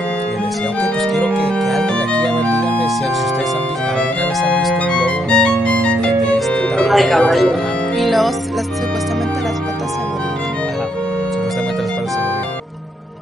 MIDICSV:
0, 0, Header, 1, 4, 480
1, 0, Start_track
1, 0, Key_signature, -4, "minor"
1, 0, Tempo, 376648
1, 972, Time_signature, 3, 2, 24, 8
1, 16057, End_track
2, 0, Start_track
2, 0, Title_t, "Violin"
2, 0, Program_c, 0, 40
2, 0, Note_on_c, 0, 77, 84
2, 468, Note_off_c, 0, 77, 0
2, 475, Note_on_c, 0, 80, 83
2, 711, Note_off_c, 0, 80, 0
2, 719, Note_on_c, 0, 77, 86
2, 943, Note_off_c, 0, 77, 0
2, 951, Note_on_c, 0, 79, 100
2, 1190, Note_off_c, 0, 79, 0
2, 1198, Note_on_c, 0, 75, 85
2, 1434, Note_off_c, 0, 75, 0
2, 1442, Note_on_c, 0, 77, 83
2, 1682, Note_off_c, 0, 77, 0
2, 1694, Note_on_c, 0, 80, 91
2, 1928, Note_off_c, 0, 80, 0
2, 1934, Note_on_c, 0, 79, 93
2, 2411, Note_on_c, 0, 74, 108
2, 2430, Note_off_c, 0, 79, 0
2, 2641, Note_off_c, 0, 74, 0
2, 2649, Note_on_c, 0, 75, 82
2, 2871, Note_on_c, 0, 77, 92
2, 2890, Note_off_c, 0, 75, 0
2, 3111, Note_off_c, 0, 77, 0
2, 3118, Note_on_c, 0, 79, 101
2, 3357, Note_off_c, 0, 79, 0
2, 3373, Note_on_c, 0, 80, 104
2, 3858, Note_on_c, 0, 79, 91
2, 3877, Note_off_c, 0, 80, 0
2, 4341, Note_on_c, 0, 77, 90
2, 4360, Note_off_c, 0, 79, 0
2, 4798, Note_off_c, 0, 77, 0
2, 4805, Note_on_c, 0, 79, 104
2, 5038, Note_off_c, 0, 79, 0
2, 5044, Note_on_c, 0, 76, 101
2, 5276, Note_off_c, 0, 76, 0
2, 5285, Note_on_c, 0, 77, 114
2, 5502, Note_off_c, 0, 77, 0
2, 5510, Note_on_c, 0, 80, 109
2, 6099, Note_off_c, 0, 80, 0
2, 6125, Note_on_c, 0, 87, 95
2, 6171, Note_off_c, 0, 87, 0
2, 6237, Note_on_c, 0, 85, 95
2, 6466, Note_off_c, 0, 85, 0
2, 6473, Note_on_c, 0, 84, 102
2, 6569, Note_off_c, 0, 84, 0
2, 6739, Note_on_c, 0, 82, 119
2, 6947, Note_off_c, 0, 82, 0
2, 6955, Note_on_c, 0, 85, 99
2, 7050, Note_off_c, 0, 85, 0
2, 7207, Note_on_c, 0, 84, 100
2, 7433, Note_off_c, 0, 84, 0
2, 7450, Note_on_c, 0, 82, 99
2, 7541, Note_off_c, 0, 82, 0
2, 7690, Note_on_c, 0, 77, 93
2, 7781, Note_off_c, 0, 77, 0
2, 7942, Note_on_c, 0, 73, 98
2, 8161, Note_off_c, 0, 73, 0
2, 8174, Note_on_c, 0, 72, 100
2, 8626, Note_off_c, 0, 72, 0
2, 8633, Note_on_c, 0, 76, 87
2, 8729, Note_off_c, 0, 76, 0
2, 8898, Note_on_c, 0, 77, 88
2, 9120, Note_off_c, 0, 77, 0
2, 9141, Note_on_c, 0, 79, 93
2, 9357, Note_off_c, 0, 79, 0
2, 9365, Note_on_c, 0, 76, 84
2, 9599, Note_off_c, 0, 76, 0
2, 9622, Note_on_c, 0, 76, 94
2, 10100, Note_on_c, 0, 77, 73
2, 10119, Note_off_c, 0, 76, 0
2, 10583, Note_off_c, 0, 77, 0
2, 11069, Note_on_c, 0, 75, 77
2, 11737, Note_off_c, 0, 75, 0
2, 11782, Note_on_c, 0, 79, 70
2, 12017, Note_on_c, 0, 77, 70
2, 12036, Note_off_c, 0, 79, 0
2, 12255, Note_off_c, 0, 77, 0
2, 12262, Note_on_c, 0, 79, 79
2, 12493, Note_off_c, 0, 79, 0
2, 12500, Note_on_c, 0, 80, 80
2, 12972, Note_off_c, 0, 80, 0
2, 12983, Note_on_c, 0, 79, 73
2, 13218, Note_off_c, 0, 79, 0
2, 13233, Note_on_c, 0, 77, 76
2, 13436, Note_off_c, 0, 77, 0
2, 13444, Note_on_c, 0, 75, 74
2, 13681, Note_off_c, 0, 75, 0
2, 13689, Note_on_c, 0, 73, 75
2, 13928, Note_off_c, 0, 73, 0
2, 13945, Note_on_c, 0, 73, 80
2, 14658, Note_on_c, 0, 77, 77
2, 14678, Note_off_c, 0, 73, 0
2, 14908, Note_on_c, 0, 75, 68
2, 14927, Note_off_c, 0, 77, 0
2, 15139, Note_off_c, 0, 75, 0
2, 15149, Note_on_c, 0, 77, 82
2, 15241, Note_off_c, 0, 77, 0
2, 15374, Note_on_c, 0, 79, 89
2, 15847, Note_on_c, 0, 77, 80
2, 15866, Note_off_c, 0, 79, 0
2, 16057, Note_off_c, 0, 77, 0
2, 16057, End_track
3, 0, Start_track
3, 0, Title_t, "Recorder"
3, 0, Program_c, 1, 74
3, 25, Note_on_c, 1, 68, 64
3, 486, Note_off_c, 1, 68, 0
3, 494, Note_on_c, 1, 68, 59
3, 983, Note_on_c, 1, 70, 68
3, 1002, Note_off_c, 1, 68, 0
3, 1929, Note_off_c, 1, 70, 0
3, 1937, Note_on_c, 1, 70, 69
3, 2421, Note_on_c, 1, 65, 67
3, 2440, Note_off_c, 1, 70, 0
3, 2890, Note_off_c, 1, 65, 0
3, 2898, Note_on_c, 1, 65, 70
3, 3831, Note_off_c, 1, 65, 0
3, 3842, Note_on_c, 1, 65, 71
3, 4307, Note_off_c, 1, 65, 0
3, 4314, Note_on_c, 1, 65, 69
3, 4782, Note_on_c, 1, 76, 75
3, 4801, Note_off_c, 1, 65, 0
3, 5270, Note_off_c, 1, 76, 0
3, 5282, Note_on_c, 1, 72, 79
3, 6368, Note_off_c, 1, 72, 0
3, 6720, Note_on_c, 1, 73, 78
3, 7653, Note_off_c, 1, 73, 0
3, 7673, Note_on_c, 1, 73, 72
3, 8141, Note_off_c, 1, 73, 0
3, 8148, Note_on_c, 1, 70, 71
3, 8596, Note_off_c, 1, 70, 0
3, 8630, Note_on_c, 1, 70, 60
3, 9101, Note_off_c, 1, 70, 0
3, 9112, Note_on_c, 1, 70, 66
3, 9582, Note_on_c, 1, 68, 66
3, 9601, Note_off_c, 1, 70, 0
3, 10069, Note_off_c, 1, 68, 0
3, 10077, Note_on_c, 1, 70, 84
3, 10329, Note_on_c, 1, 68, 68
3, 10348, Note_off_c, 1, 70, 0
3, 10571, Note_off_c, 1, 68, 0
3, 10578, Note_on_c, 1, 67, 73
3, 10655, Note_off_c, 1, 67, 0
3, 10823, Note_on_c, 1, 65, 61
3, 10900, Note_off_c, 1, 65, 0
3, 11052, Note_on_c, 1, 67, 51
3, 12507, Note_on_c, 1, 65, 54
3, 12527, Note_off_c, 1, 67, 0
3, 13535, Note_off_c, 1, 65, 0
3, 13928, Note_on_c, 1, 70, 59
3, 15363, Note_on_c, 1, 65, 56
3, 15382, Note_off_c, 1, 70, 0
3, 15836, Note_off_c, 1, 65, 0
3, 15844, Note_on_c, 1, 67, 62
3, 16057, Note_off_c, 1, 67, 0
3, 16057, End_track
4, 0, Start_track
4, 0, Title_t, "Cello"
4, 0, Program_c, 2, 42
4, 0, Note_on_c, 2, 53, 71
4, 487, Note_on_c, 2, 56, 62
4, 506, Note_off_c, 2, 53, 0
4, 969, Note_on_c, 2, 55, 70
4, 988, Note_off_c, 2, 56, 0
4, 2414, Note_on_c, 2, 46, 76
4, 2433, Note_off_c, 2, 55, 0
4, 3840, Note_on_c, 2, 48, 75
4, 3859, Note_off_c, 2, 46, 0
4, 4789, Note_off_c, 2, 48, 0
4, 4796, Note_on_c, 2, 48, 78
4, 5267, Note_off_c, 2, 48, 0
4, 5280, Note_on_c, 2, 53, 87
4, 6709, Note_on_c, 2, 46, 80
4, 6728, Note_off_c, 2, 53, 0
4, 8147, Note_off_c, 2, 46, 0
4, 8157, Note_on_c, 2, 48, 78
4, 9596, Note_on_c, 2, 53, 72
4, 9616, Note_off_c, 2, 48, 0
4, 10820, Note_off_c, 2, 53, 0
4, 11064, Note_on_c, 2, 51, 55
4, 12504, Note_on_c, 2, 49, 56
4, 12523, Note_off_c, 2, 51, 0
4, 13928, Note_off_c, 2, 49, 0
4, 13935, Note_on_c, 2, 54, 59
4, 15373, Note_on_c, 2, 48, 64
4, 15392, Note_off_c, 2, 54, 0
4, 16057, Note_off_c, 2, 48, 0
4, 16057, End_track
0, 0, End_of_file